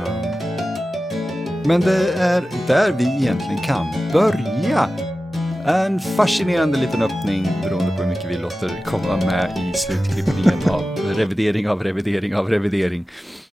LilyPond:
<<
  \new Staff \with { instrumentName = "Steel-string acoustic guitar" } { \time 4/4 \key a \major \tempo 4 = 170 cis''8 d''8 e''8 f''8 e''8 d''8 cis''8 a'8 | gis'8 a'8 b'8 c''8 b'8 a'8 b'8 d''8 | cis''8 e''8 r8 gis''8 a''8 gis''8 fis''8 f''8 | e''8 d''8 cis''8 b'8 cis''8 r4. |
r4. gis'8 a'8 cis''8 e''8 a''8 | gis''8 fis''8 e''8 d''8 e''8 d''8 cis''8 b'8 | cis''8 a'8 r8 c''8 cis''8 e'8 a'8 cis''8 | b'8 g'8 fis'8 a'8 b'8 d'8 g'8 b'8 | }
  \new Staff \with { instrumentName = "Steel-string acoustic guitar" } { \time 4/4 \key a \major << { r4 <e a cis' e'>8 <cis' e'>8 r4 <e a cis' e'>8 <cis' e'>8 | r4 <e gis b fis'>8 <b fis'>8 r4 <e gis b fis'>8 <b fis'>8 | r4 <e a cis' e'>8 <cis' e'>8 r4 <e a cis' e'>4 | r4 <e b cis' e'>8 <cis' e'>8 r4 <e b cis' e'>8 <cis' e'>8 |
r4 <e a cis' e'>8 <cis' e'>8 r4 <e a cis' e'>8 <cis' e'>8 | r4 <e gis b fis'>8 fis'8 r2 | r4 <e a cis' e'>4 r2 | r4 <d g b g'>4 r4 <d g b g'>4 | } \\ { a,2 e,2 | e,2 b,2 | a,2 e,2 | a,2 e,2 |
a,2 e,2 | e,2 fis,4 gis,4 | a,2 a,4 gis,4 | g,2 d2 | } >> }
>>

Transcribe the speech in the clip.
Um, men det är där vi egentligen kan börja. En fascinerande liten öppning beroende på hur mycket vi låter komma med i slutklippningen av revidering av revidering av revidering.